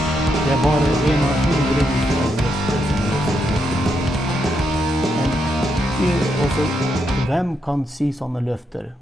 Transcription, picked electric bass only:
\new Staff \with { instrumentName = "Picked electric bass" } { \clef bass \time 4/4 \key g \mixolydian \tempo 4 = 204 ees,8 ees,8 ees,4 bes,8 ees,8 b,,8 c,8 | c,8 c,8 c,8 c,8 c,4 e,4 | g,,8 g,,8 d,4 g,,8 g,,8 f,,8 e,,8 | f,,8 f,,8 f,,8 f,,8 c,8 c,8 e,8 ees,8 |
ees,8 ees,8 bes,4 ees,8 ees,8 c,8 c,8 | c,8 c,8 c,8 c,8 g,,8 g,8 c8 f,8 | c,8 r2. r8 | }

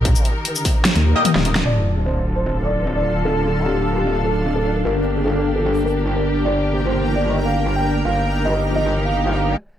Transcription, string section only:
\new Staff \with { instrumentName = "String section" } { \time 4/4 \key d \phrygian \tempo 4 = 150 << { <ees g' bes'>1 | <d f' a'>1~ | <d f' a'>1 | g'1~ |
g'1 | <ees' g'>1 | } \\ { ees'1 | d'1~ | d'1 | bes1~ |
bes1~ | bes1 | } >> }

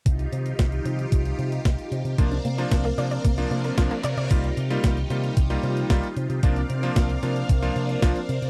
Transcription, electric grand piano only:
\new Staff \with { instrumentName = "Electric grand piano" } { \time 4/4 \key ees \major \tempo 4 = 113 r1 | <f bes d' f'>16 r8 <f bes d' f'>8 r16 <f bes d' f'>8 r16 <f bes d' f'>8. <f bes d' f'>16 r8. | <g bes ees' f'>16 r8 <g bes ees' f'>8 r16 <g bes ees' f'>8 r16 <g bes ees' f'>8. <g bes ees' f'>16 r8. | <f bes d' f'>16 r8 <f bes d' f'>8 r16 <f bes d' f'>8 r16 <f bes d' f'>8. <f bes d' f'>16 r8. | }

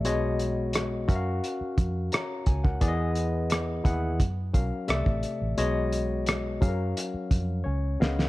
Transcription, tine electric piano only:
\new Staff \with { instrumentName = "Tine electric piano" } { \time 4/4 \key fis \major \tempo 4 = 87 << { r2. <cis'' ais''>8 gis''16 <ais' fis''>16~ | <ais' fis''>16 r2. r8. | r2. <cis' cis''>4 | } \\ { <b, gis cis'' dis''>4 r8 <cis' fis' ais' e'' eis''>4. r4 | <e b gis' d'' dis''>4 r8 <b e' gis' fis''>8 r8 <fis cis' ais' eis''>8 <c a d'' e''>4 | <b, gis cis'' dis''>4 r8 <fis cis' gis' ais' eis''>4 r4 <cis b dis'' eis''>8 | } >> }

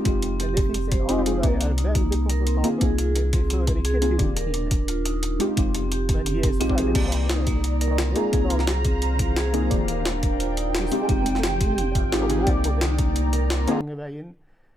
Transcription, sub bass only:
\new Staff \with { instrumentName = "Sub bass" } { \clef bass \time 4/4 \key c \minor \tempo 4 = 174 f,,1 | c,2.~ c,8 r8 | c,1 | ees,,2.~ ees,,8 r8 |
f,,2~ f,,8 f,,8 bes,,4 | c,2.~ c,8 r8 | c,1 | ees,,2.~ ees,,8 r8 |
f,,2~ f,,8. aes,,4~ aes,,16 | c,2.~ c,8 r8 | }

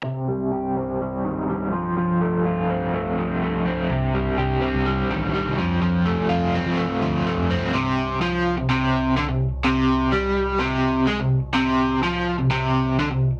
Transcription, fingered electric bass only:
\new Staff \with { instrumentName = "Fingered electric bass" } { \clef bass \time 4/4 \key f \mixolydian \tempo 4 = 125 r1 | r1 | c,4 c,8 r16 c,8. a,,8 r16 c,16 f,8~ | f,4 f,8. f8 r16 d,8 r16 f,8 r16 |
r1 | r1 | r1 | }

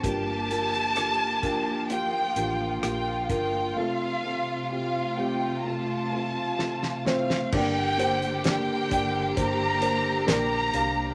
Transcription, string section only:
\new Staff \with { instrumentName = "String section" } { \time 4/4 \key g \minor \tempo 4 = 64 << { g'2 f'2~ | f'1 | g'1 | } \\ { <f bes>1 | <c a>1 | <d bes>1 | } >> }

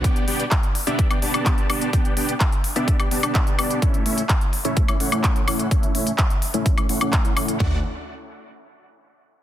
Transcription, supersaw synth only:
\new Staff \with { instrumentName = "Supersaw synth" } { \time 4/4 \key d \major \tempo 4 = 127 <b d' g' d'' g''>8 <b d' g' d'' g''>16 r4 <b d' g' d'' e''>8 <b d' g' d'' g''>16 <b d' g' d'' a''>16 <b d' g' d'' a''>8. <b d' g' d'' a''>8 | <b d' g' d'' g''>8 <b d' g' d'' g''>16 r4 <b d' g' d'' e''>8 <b d' g' d'' g''>16 <b d' g' d'' a''>16 <b d' g' d'' a''>8. <b d' g' d'' a''>8 | <a e' e''>8 <a cis' e' cis'' e''>16 r4 <a cis' e' cis'' e''>8 <a cis' e' cis'' e''>16 <a cis' e' cis'' fis''>16 <a cis' e' cis'' fis''>8. <a cis' e' cis'' fis''>8 | <a cis' e' cis''>8 <a cis' e' cis'' e''>16 r4 <a cis' e' cis'' e''>8 <a cis' e' cis'' e''>16 <a cis' e' cis'' fis''>16 <a cis' e' cis'' fis''>8. <a cis' e' cis'' fis''>8 |
<a d' fis' d'' fis''>8 r2. r8 | }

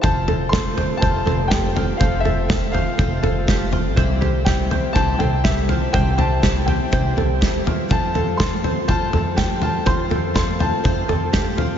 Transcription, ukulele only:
\new Staff \with { instrumentName = "Ukulele" } { \time 4/4 \key f \lydian \tempo 4 = 122 c''8 a'8 a'8 c''8 c''8 a'8 g'8 f'8 | c''8 a'8 a'8 c''8 c''8 a'8 g'8 f'8 | c''8 g'8 g'8 c''8 c''8 a'8 g'8 f'8 | c''8 g'8 g'8 c''8 c''8 a'8 g'8 f'8 |
c''8 a'8 a'8 c''8 c''8 a'8 g'8 f'8 | c''8 a'8 a'8 c''8 c''8 a'8 g'8 f'8 | }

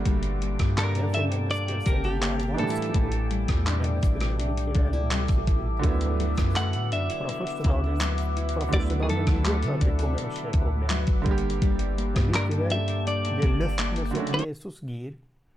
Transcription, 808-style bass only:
\new Staff \with { instrumentName = "808-style bass" } { \clef bass \time 4/4 \key d \major \tempo 4 = 83 g,,8. g,4.~ g,16 g,,4 r8 | a,,8. e,8. a,,8 b,,8 cis,8. a,,8. | d,8. fis,8 a,16 fis,16 r8. d,4. | d,8 fis,16 d,8 d16 d,8 r8 d,8. g,,8. |
g,,8. g,4.~ g,16 g,,4 r8 | }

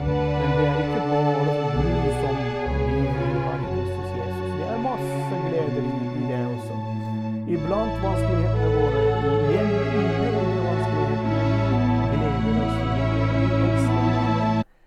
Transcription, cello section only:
\new Staff \with { instrumentName = "Cello section" } { \time 4/4 \key fis \minor \tempo 4 = 67 d2 b,4 cis4 | fis,4 cis4 b,4 a,4 | \key a \major r2 cis'4 a4 | cis'8 b8 a8 b8 cis'4 b8 a8 | }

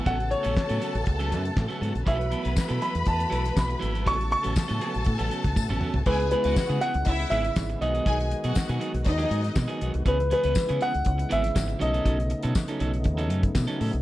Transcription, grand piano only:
\new Staff \with { instrumentName = "Grand piano" } { \time 4/4 \key cis \minor \tempo 4 = 120 fis''8 cis''4. r2 | e''4. b''8 a''4 b''4 | cis'''8 cis'''4. r2 | b'8 b'4 fis''4 e''4 dis''8~ |
dis''2~ dis''8 r4. | b'8 b'4 fis''4 e''4 dis''8~ | dis''2~ dis''8 r4. | }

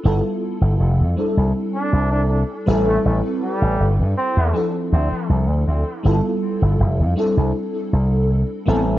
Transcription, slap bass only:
\new Staff \with { instrumentName = "Slap bass" } { \clef bass \time 4/4 \key c \major \tempo 4 = 80 g,,16 r8 g,,16 f,,16 f,16 r16 c,16 r8 c,8. r16 a,,8 | a,,16 r8 a,,16 g,,16 g,16 r16 e,16 r8 d,16 r16 c,16 d,16 d,16 r16 | g,,16 r8 g,,16 f,,16 f,16 r16 c,16 r8 c,8. r16 a,,8 | }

